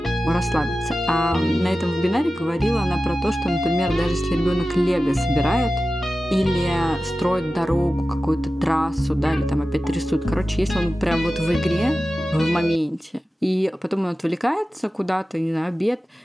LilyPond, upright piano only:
\new Staff \with { instrumentName = "Upright piano" } { \time 6/8 \key gis \dorian \tempo 4. = 47 << { r2. | r2. | r2. | r2 cis''8 gis''8 |
r2. | } \\ { ais16 eis'16 gis'16 eis'16 ais16 eis'16 ais16 eis'16 gis'16 eis'16 ais16 eis'16 | cis'16 cis'16 cis'16 cis'16 cis'16 cis'16 gis'16 cis'16 cis'16 cis'16 cis'16 cis'16 | b16 fis'16 b16 fis'16 b16 fis'16 b16 fis'16 b16 fis'16 b16 fis'16 | cis'16 cis'16 cis'16 cis'16 cis'16 cis'16 cis'16 gis'16 cis'16 gis'16 cis'16 gis'16 |
gis16 dis'16 gis16 dis'16 gis16 dis'16 gis16 dis'16 gis16 dis'16 gis16 dis'16 | } >> }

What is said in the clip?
расслабиться. А на этом вебинаре говорила она про то, что, например, даже если ребенок лего собирает или строит дорогу, какую-то трассу, да, или там опять рисует. Короче, если он прям вот в игре, в моменте, и потом он отвлекается куда-то, не знаю, обед,